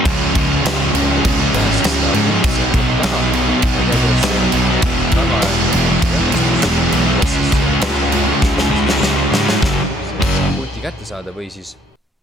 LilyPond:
<<
  \new Staff \with { instrumentName = "Distorted electric guitar" } { \clef bass \time 4/4 \key cis \mixolydian \tempo 4 = 100 <cis eis gis cis'>8 <cis eis gis cis'>16 <eis gis cis'>16 <cis eis gis cis'>8 <cis eis gis cis'>16 <eis gis cis'>8 <eis gis cis'>16 <cis eis gis cis'>16 <eis gis cis'>16 <cis eis gis cis'>16 <eis gis cis'>8 <eis gis cis'>16 | <b, fis b dis'>8 <b, fis b dis'>16 <fis b dis'>16 <b, fis b dis'>8 <b, fis b dis'>16 <fis b dis'>8 <fis b dis'>16 <b, fis b dis'>16 <fis b dis'>16 <b, fis b dis'>16 <fis b dis'>8 <fis b dis'>16 | <e gis b e'>8 <e gis b e'>16 <gis b e'>16 <e gis b e'>8 <e gis b e'>16 <gis b e'>8 <gis b e'>16 <e gis b e'>16 <gis b e'>16 <e gis b e'>16 <gis b e'>8 <gis b e'>16 | <cis gis cis' eis'>8 <cis gis cis' eis'>16 <gis cis' eis'>16 <cis gis cis' eis'>8 <cis gis cis' eis'>16 <gis cis' eis'>8 <gis cis' eis'>16 <cis gis cis' eis'>16 <gis cis' eis'>16 <cis gis cis' eis'>16 <gis cis' eis'>8 <gis cis' eis'>16 |
<fis, cis fis>16 r8. <fis, cis fis>8 r2 r8 | }
  \new Staff \with { instrumentName = "Picked electric bass" } { \clef bass \time 4/4 \key cis \mixolydian cis,8 cis,8 cis,8 cis,8 cis,8 gis,,8 cis,8 gis,8 | b,,8 b,,8 b,,4 b,,8 b,,8 b,,8 b,,8 | e,,8 e,,8 e,,8 e,,8 e,,8 b,,8 e,,8 b,,8 | cis,8 cis,8 cis,4 cis,8 cis,8 cis,8 gis,8 |
fis,,8 r8 fis,,8 r2 r8 | }
  \new DrumStaff \with { instrumentName = "Drums" } \drummode { \time 4/4 <cymc bd>8 <cymc bd>8 <cymc sn>8 cymc8 <cymc bd>8 cymc8 <cymc sn>8 cymc8 | <cymc bd>8 <cymc bd>8 <cymc sn>8 cymc8 <cymc bd>8 cymc8 <cymc sn>8 cymc8 | <cymc bd>8 <cymc bd>8 <cymc sn>8 cymc8 <cymc bd>8 cymc8 <cymc sn>8 cymc8 | <cymc bd>8 <cymc bd>8 <cymc sn>8 cymc8 <bd sn>16 sn8 sn16 sn8 sn16 sn16 |
<bd sn>4 <cymc bd>4 r4 r4 | }
>>